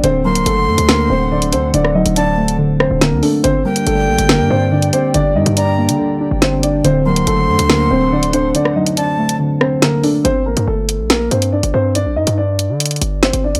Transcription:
<<
  \new Staff \with { instrumentName = "Flute" } { \time 4/4 \key g \minor \tempo 4 = 141 r8 c'''2.~ c'''8 | r4 a''4 r2 | r8 g''2.~ g''8 | r4 bes''4 r2 |
r8 c'''2.~ c'''8 | r4 a''4 r2 | r1 | r1 | }
  \new Staff \with { instrumentName = "Analog synth pad" } { \time 4/4 \key g \minor << { <a' c'' fis''>1~ | <a' c'' fis''>1 | <g' d'' g''>1~ | <g' d'' g''>1 |
<a' c'' fis''>1~ | <a' c'' fis''>1 | r1 | r1 | } \\ { d'1~ | d'1~ | d'1~ | d'1 |
d'1~ | d'1 | r1 | r1 | } >> }
  \new Staff \with { instrumentName = "Grand piano" } { \time 4/4 \key g \minor <c' c''>8 <bes bes'>8 <a a'>4 <bes bes'>8 <c' c''>8 <d' d''>8 <c' c''>8 | <d' d''>8 <ees' ees''>8 <d' d''>4 r8 <c' c''>8 <bes bes'>8 <a a'>8 | <c' c''>8 <bes bes'>8 <a a'>4 <bes bes'>8 <c' c''>8 <d' d''>8 <c' c''>8 | <d' d''>8 <ees' ees''>8 <d' d''>2 <c' c''>8 <d' d''>8 |
<c' c''>8 <bes bes'>8 <a a'>4 <bes bes'>8 <c' c''>8 <d' d''>8 <c' c''>8 | <d' d''>8 <ees' ees''>8 <d' d''>4 r8 <c' c''>8 <bes bes'>8 <a a'>8 | <c' c''>8 <bes bes'>8 <a a'>4 <bes bes'>8 <c' c''>8 <d' d''>8 <c' c''>8 | <d' d''>8 <ees' ees''>8 <d' d''>2 <c' c''>8 <d' d''>8 | }
  \new Staff \with { instrumentName = "Synth keys" } { \clef bass \time 4/4 \key g \minor d8 fis4 a8 d8 c'8 d8 d'8 | d8 fis4 a8 d8 c'8 d8 d'8 | d8 g4 bes8 d8 d'8 d8 d''8 | d8 g4 bes8 d8 d'8 d8 d''8 |
d8 fis4 a8 d8 c'8 d8 d'8 | d8 fis4 a8 d8 c'8 d8 d'8 | r1 | r1 | }
  \new Staff \with { instrumentName = "808-style bass" } { \clef bass \time 4/4 \key g \minor d,,8. c,,16 fis,,8 fis,16 d,8. d,,4 d,8 | d,,8. d,,2 d,,8 d,16 r8 | g,,8 r8 g,,8 bes,,16 g,,8 g,16 g,4 r8 | g,,8 g,16 g,4 d4 g,,4~ g,,16 |
d,,8. c,,16 fis,,8 fis,16 d,8. d,,4. | r1 | g,,8 a,,16 g,16 g,,8. bes,,8. g,8. g,,16 g,8~ | g,16 bes,,16 g,16 g,4 d8. g,,8. g,,8 g,16 | }
  \new DrumStaff \with { instrumentName = "Drums" } \drummode { \time 4/4 hh8. hh16 hh8. hh16 sn4 r16 hh16 hh8 | hh16 ss8 hh16 hh8. hh16 r8 ss8 <hh sn>8 hho8 | hh8. hh16 hh8. hh16 sn4 r16 hh16 hh8 | hh8. hh16 hh8. hh16 r4 <hh sn>8 hh8 |
hh8. hh16 hh8. hh16 sn4 r16 hh16 hh8 | hh16 ss8 hh16 hh8. hh16 r8 ss8 <hh sn>8 hho8 | hh8. hh16 r8 hh8 <hh sn>8 hh16 hh16 r16 hh8. | hh8. hh16 r8 hh8 hh32 hh32 hh32 hh32 hh8 sn16 hh8 hh16 | }
>>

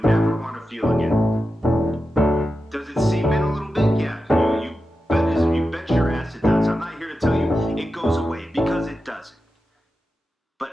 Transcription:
<<
  \new Staff \with { instrumentName = "Upright piano" } { \time 4/4 \key a \major \tempo 4 = 113 <a,, a, e a cis' a'>8 r4 <e,, e, e a cis' a'>8 <a,, a, e a cis' a'>8 r8 <e,, e, e a cis' a'>8 r8 | <d, d fis a d' a'>8 r4 <a,, a, fis a d' a'>8 <d, d fis a d' a'>8 r8 <a,, a, fis a d' a'>8 r8 | <e, e a cis' a'>8 r4 <e, e a cis' a'>8 <e, e b d' gis'>8 r8 <b,, b, e b d' gis'>8 r8 | <a,, a, e a cis' a'>8 r4 <e,, e, e a cis' a'>8 <a,, a, e a cis' a'>8 r8 <e, e b d' gis'>8 r8 |
<a,, cis' e' a'>8 r2. r8 | }
  \new Staff \with { instrumentName = "Double bass" } { \clef bass \time 4/4 \key a \major a,,8 r4 e,,8 a,,8 r8 e,,8 r8 | d,8 r4 a,,8 d,8 r8 a,,8 r8 | e,8 r4 e,8 e,8 r8 b,,8 r8 | a,,8 r4 e,,8 a,,8 r8 e,8 r8 |
a,,8 r2. r8 | }
>>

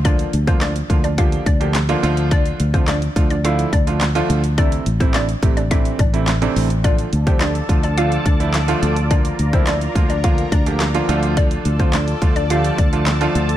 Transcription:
<<
  \new Staff \with { instrumentName = "Supersaw synth" } { \time 4/4 \key d \minor \tempo 4 = 106 r1 | r1 | r1 | r1 |
<bes' bes''>2.~ <bes' bes''>8 <a' d'' a''>8~ | <a' d'' a''>1 | }
  \new Staff \with { instrumentName = "Synth pluck" } { \time 4/4 \key d \minor <d' d''>16 r8 <c' c''>16 <d' d''>16 r8 <d' d''>16 <f' f''>8 <d' d''>16 r4 r16 | <d' d''>16 r8 <c' c''>16 <d' d''>16 r8 <d' d''>16 <f' f''>8 <d' d''>16 r4 r16 | <d' d''>16 r8 <c' c''>16 <d' d''>16 r8 <d' d''>16 <e' e''>8 <d' d''>16 r4 r16 | <d' d''>16 r8 <c' c''>16 <d' d''>16 r8 <d' d''>16 <f' f''>8 <d' d''>16 r4 r16 |
<d' d''>16 r8 <c' c''>16 <d' d''>16 r8 <d' d''>16 <f' f''>8 <d' d''>16 r4 r16 | <d' d''>16 r8 <c' c''>16 <d' d''>16 r8 <d' d''>16 <f' f''>8 <d' d''>16 r4 r16 | }
  \new Staff \with { instrumentName = "Grand piano" } { \time 4/4 \key d \minor <d f bes d' f'>8 r16 <d f bes d' f'>8 r16 <d f bes d' f'>16 r16 <d f bes d' g'>8 r16 <d f bes d' g'>16 r16 <d f bes d' f'>16 <d f a d' f'>8~ | <d f a d' f'>8 r16 <d f a d' f'>8 r16 <d f a d' f'>16 r16 <d f a d' e'>8 r16 <d f a d' f'>16 r16 <d f a d' f'>8 r16 | <c e a c' e'>8 r16 <c e a c' e'>8 r16 <c e a c' g'>16 r16 <c e a c' d'>8 r16 <c e a c' e'>16 r16 <c e a c' d'>8 r16 | <d f a d' f'>8 r16 <d f a d' g'>8 r16 <d f a d' f'>16 r16 <d f a d' f'>8 r16 <d f a d' e'>16 r16 <d f a d' f'>8 r16 |
<d f bes d' f'>8 r16 <d f bes d' e'>8 r16 <d f bes d' f'>16 r16 <d f bes d' f'>8 r16 <d f bes d' g'>16 r16 <d f bes d' f'>16 <d f a d' f'>8~ | <d f a d' f'>8 r16 <d f a d' f'>8 r16 <d f a d' f'>16 r16 <d f a d' g'>8 r16 <d f a d' f'>16 r16 <d f a d' f'>8 r16 | }
  \new Staff \with { instrumentName = "Fingered electric bass" } { \clef bass \time 4/4 \key d \minor d,8 d,4 d,4 d,4 d,8~ | d,8 d,4 d,4 d,4 d,8~ | d,8 a,,4 a,,4 a,,4 a,,8~ | a,,8 d,4 d,4 d,4 d,8~ |
d,8 d,4 d,4 d,4 d,8~ | d,8 d,4 d,4 d,4 d,8 | }
  \new DrumStaff \with { instrumentName = "Drums" } \drummode { \time 4/4 <hh bd>16 hh16 hh16 <hh bd>16 <hc hh sn>16 hh16 <hh bd>16 hh16 <hh bd>16 hh16 <hh bd>16 hh16 <hc hh sn>16 hh16 hh16 hh16 | <hh bd>16 hh16 hh16 <hh bd>16 <hc hh sn>16 hh16 <hh bd>16 hh16 hh16 hh16 <hh bd>16 hh16 <hc hh sn>16 hh16 hh16 hh16 | <hh bd>16 hh16 hh16 <hh bd>16 <hc hh sn>16 hh16 <hh bd>16 hh16 <hh bd>16 hh16 <hh bd>16 hh16 <hc hh sn>16 hh16 hho16 hh16 | <hh bd>16 hh16 hh16 <hh bd>16 <hc hh sn>16 hh16 <hh bd>16 hh16 hh16 hh16 <hh bd>16 hh16 <hc hh sn>16 hh16 hh16 hh16 |
<hh bd>16 hh16 hh16 <hh bd>16 <hc hh sn>16 hh16 <hh bd>16 hh16 <hh bd>16 hh16 <hh bd>16 hh16 <hc hh sn>16 hh16 hh16 hh16 | <hh bd>16 hh16 hh16 <hh bd>16 <hc hh sn>16 hh16 <hh bd>16 hh16 hh16 hh16 <hh bd>16 hh16 <hc hh sn>16 hh16 hh16 hh16 | }
>>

